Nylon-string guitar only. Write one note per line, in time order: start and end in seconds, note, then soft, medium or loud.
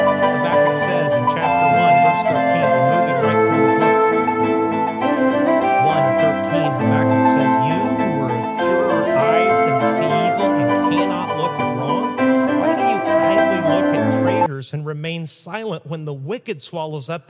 0.00 0.20 G2 medium
0.00 0.20 D3 soft
0.00 0.21 G3 soft
0.00 0.22 B3 medium
0.22 0.51 D3 soft
0.22 0.70 G3 soft
0.22 0.70 B3 medium
0.52 0.80 D3 medium
0.81 1.10 D3 medium
0.81 1.09 G3 soft
0.81 1.11 B3 medium
1.11 1.35 D3 soft
1.11 1.35 G3 soft
1.11 1.36 B3 medium
1.42 2.00 F2 medium
1.71 1.99 F3 medium
1.71 1.99 A3 soft
1.71 2.00 C4 medium
2.00 2.49 F3 soft
2.00 2.49 A3 soft
2.00 2.49 C4 soft
2.29 2.88 C3 medium
2.60 2.86 F3 medium
2.60 2.87 A3 soft
2.60 2.87 C4 medium
2.87 3.13 F3 soft
2.87 3.13 A3 soft
2.87 3.13 C4 medium
3.20 3.79 A2 medium
3.50 3.78 E3 medium
3.50 3.79 A3 soft
3.50 3.79 C4 medium
3.80 4.28 E3 soft
3.80 4.28 A3 soft
3.80 4.28 C4 medium
4.10 4.68 E2 medium
4.40 4.69 E3 medium
4.40 4.70 A3 soft
4.40 4.70 C4 medium
4.70 4.94 E3 soft
4.70 4.95 A3 soft
4.70 4.95 C4 medium
5.00 5.58 C3 medium
5.30 5.59 G3 soft
5.30 5.61 C4 soft
5.30 5.60 E4 medium
5.60 6.08 G3 soft
5.60 6.09 C4 soft
5.60 6.09 E4 medium
5.91 6.48 G2 medium
6.19 6.49 G3 soft
6.19 6.49 C4 soft
6.19 6.50 E4 medium
6.50 6.74 G3 soft
6.50 6.74 C4 soft
6.50 6.74 E4 medium
6.79 7.37 A2 medium
7.08 7.39 A3 medium
7.08 7.38 C4 soft
7.08 7.39 E4 medium
7.39 7.88 A3 soft
7.39 7.87 C4 soft
7.39 7.88 E4 soft
7.71 8.28 E2 medium
8.00 8.29 A3 medium
8.00 8.29 C4 soft
8.00 8.29 E4 medium
8.30 8.53 A3 soft
8.30 8.53 C4 soft
8.30 8.54 E4 soft
8.60 9.18 F2 medium
8.91 9.19 A3 soft
8.91 9.20 C4 soft
8.91 9.20 F4 medium
9.21 9.68 A3 soft
9.21 9.68 C4 soft
9.21 9.68 F4 soft
9.50 10.07 C3 medium
9.81 10.07 A3 medium
9.81 10.07 C4 soft
9.81 10.08 F4 medium
10.08 10.32 A3 soft
10.08 10.32 C4 soft
10.08 10.33 F4 medium
10.39 10.96 G2 medium
10.68 10.96 B3 soft
10.68 10.97 D4 soft
10.68 10.97 G4 medium
10.97 11.45 B3 soft
10.97 11.46 D4 soft
10.97 11.46 G4 medium
11.28 11.86 D3 medium
11.58 11.86 B3 medium
11.58 11.87 D4 soft
11.58 11.86 G4 medium
11.87 12.11 B3 soft
11.87 12.12 D4 soft
11.87 12.11 G4 soft
12.18 12.76 C3 medium
12.47 12.77 C4 soft
12.47 12.78 E4 soft
12.47 12.79 G4 medium
12.79 13.26 C4 soft
12.79 13.26 E4 soft
12.79 13.26 G4 soft
13.08 13.65 G2 medium
13.36 13.66 C4 medium
13.36 13.67 E4 soft
13.36 13.67 G4 medium
13.67 13.91 C4 soft
13.67 13.91 E4 soft
13.67 13.91 G4 medium
13.97 14.46 A2 medium
14.26 14.46 C4 soft
14.26 14.46 E4 soft
14.26 14.46 A4 soft